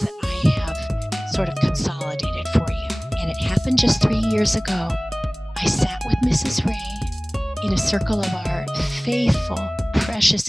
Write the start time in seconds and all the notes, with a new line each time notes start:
Already playing: G#4
0.01 open hi-hat
0.23 C#2 C#5, kick, closed hi-hat, crash
0.45 G#2 D#5, closed hi-hat
0.57 C#2, kick
0.68 E5, closed hi-hat
0.75 closed hi-hat
0.82 closed hi-hat
0.90 G#2, kick, closed hi-hat
1.02 closed hi-hat
1.12 F#5, finger snap, snare, closed hi-hat
1.34 C#3 E5, kick, closed hi-hat
1.56 D#5, closed hi-hat
1.68 C#3, kick
1.79 closed hi-hat
2.01 C#5, closed hi-hat
2.23 E2 D#5, kick, closed hi-hat
2.45 E5, closed hi-hat
2.68 C#2, kick, closed hi-hat
2.90 finger snap, snare, closed hi-hat
3.02 C#3, closed hi-hat
3.12 C#2 E5, kick, closed hi-hat
3.34 closed hi-hat
3.42 closed hi-hat
3.46 C#2, kick, closed hi-hat
3.56 closed hi-hat, open hi-hat
3.64 closed hi-hat
3.68 G#2, closed hi-hat
3.79 G#1 G#5, kick, closed hi-hat
4.01 D#5, closed hi-hat
4.13 G#2, kick
4.23 E5, closed hi-hat
4.31 closed hi-hat
4.38 closed hi-hat
4.45 G#1, kick, closed hi-hat
4.57 closed hi-hat
4.68 F#5, finger snap, snare, closed hi-hat
4.79 D#2
4.90 G#1 E5, kick, closed hi-hat
5.12 D#5, closed hi-hat
5.24 G#1, kick
5.34 closed hi-hat
5.56 G#5, closed hi-hat
5.79 G#1 F#5, kick, closed hi-hat
5.91 closed hi-hat
6.01 G#5, closed hi-hat
6.13 B1
6.23 D#2, kick, closed hi-hat
6.45 G#2, finger snap, snare, closed hi-hat
6.57 D#2
6.67 G#1 G#5, kick, closed hi-hat
6.74 closed hi-hat
6.79 closed hi-hat
6.85 closed hi-hat
6.90 A1, closed hi-hat
6.96 closed hi-hat
7.02 D#2, kick, closed hi-hat
7.07 closed hi-hat
7.12 closed hi-hat, open hi-hat
7.18 closed hi-hat
7.24 closed hi-hat
7.29 closed hi-hat
7.34 C#2 C#5, kick, closed hi-hat
7.57 G#2 D#5, closed hi-hat
7.68 C#2, kick
7.79 E5, closed hi-hat
7.86 closed hi-hat
7.94 closed hi-hat
8.01 G#2, kick, closed hi-hat
8.13 closed hi-hat
8.23 F#5, finger snap, snare, closed hi-hat
8.45 C#3 E5, kick, closed hi-hat
8.68 D#5, closed hi-hat
8.79 C#3, kick
8.90 closed hi-hat
9.12 C#5, closed hi-hat
9.34 E2 D#5, kick, closed hi-hat
9.56 E5, closed hi-hat
9.79 C#2, kick, closed hi-hat
10.01 finger snap, snare, closed hi-hat
10.13 C#3, closed hi-hat